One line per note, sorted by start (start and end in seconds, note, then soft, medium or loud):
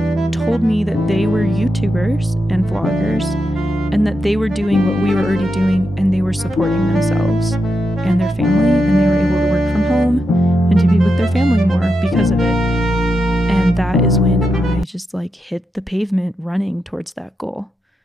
0.00 0.85 E2 medium
0.00 0.86 E2 medium
0.00 0.85 E3 medium
0.00 0.85 G3 soft
0.00 0.86 B3 soft
0.00 0.13 D4 medium
0.00 0.86 G4 soft
0.16 0.26 E4 medium
0.39 0.49 D4 medium
0.51 0.56 C#4 medium
0.63 0.73 B3 medium
0.86 1.18 A3 medium
0.93 2.74 A1 medium
0.93 2.74 A2 medium
0.93 2.73 C#3 soft
0.93 2.74 E3 soft
0.93 2.74 A3 soft
0.97 2.75 E4 medium
1.21 1.63 G3 medium
2.62 2.73 A3 soft
2.73 2.78 C#4 medium
2.82 4.62 D2 medium
2.82 4.62 D2 soft
2.82 4.62 D3 medium
2.82 4.62 F3 soft
2.82 4.63 A3 soft
2.82 3.17 D4 medium
2.82 4.63 E5 soft
3.19 3.52 E4 medium
3.55 3.88 F4 medium
4.50 4.55 D4 medium
4.61 4.66 F4 medium
4.70 6.47 G1 medium
4.70 6.47 G2 medium
4.70 6.46 D3 soft
4.70 6.47 G3 soft
4.70 6.48 C4 soft
4.70 5.08 G4 medium
4.74 6.48 G4 medium
5.08 5.14 A4 medium
5.15 5.22 G4 medium
5.22 5.41 A4 medium
5.35 5.42 C5 medium
5.42 5.74 A#4 medium
6.38 6.47 A#3 medium
6.49 6.53 C4 medium
6.56 8.32 A1 medium
6.56 8.32 A2 medium
6.56 8.32 E3 soft
6.56 8.33 A3 soft
6.56 8.33 E4 medium
6.61 6.94 C#4 medium
6.94 7.28 D4 medium
7.27 7.48 E4 medium
7.51 7.56 C#4 medium
7.63 7.94 A3 medium
7.96 8.08 C#4 medium
8.08 8.13 F4 medium
8.20 8.30 E4 medium
8.39 10.20 D2 medium
8.39 8.40 D3 medium
8.39 10.20 D3 medium
8.39 10.20 F3 soft
8.39 10.20 A3 soft
8.39 10.21 F4 medium
8.43 10.03 D4 medium
10.27 12.04 F2 medium
10.27 12.03 C3 soft
10.27 12.04 F3 medium
10.27 12.05 A3 soft
10.27 12.05 F4 medium
10.76 10.81 A#4 medium
10.88 10.93 A4 medium
11.00 11.23 C5 medium
11.22 11.27 E5 medium
11.35 11.56 F5 medium
11.57 11.62 D5 medium
11.69 11.74 C5 medium
11.81 12.04 E5 medium
12.05 12.09 D5 medium
12.11 13.85 A#1 medium
12.11 13.85 A#2 medium
12.11 13.84 D3 medium
12.11 13.84 F3 soft
12.11 13.85 A#3 medium
12.15 13.86 F4 medium
12.15 12.25 C5 medium
12.38 13.69 A#4 medium
13.92 14.83 B1 medium
13.92 14.83 B2 medium
13.92 14.83 D3 medium
13.92 14.83 G3 medium
13.92 14.83 B3 soft
13.92 14.83 F4 medium
14.41 14.46 A4 medium
14.53 14.58 G4 medium
14.63 14.73 B4 medium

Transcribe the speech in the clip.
told me that they were YouTubers and vloggers, and that they were doing what we were already doing, and they were supporting themselves and their family, and they were able to work from home and to be with their family more because of it. And that is when I just like hit the pavement running towards that goal.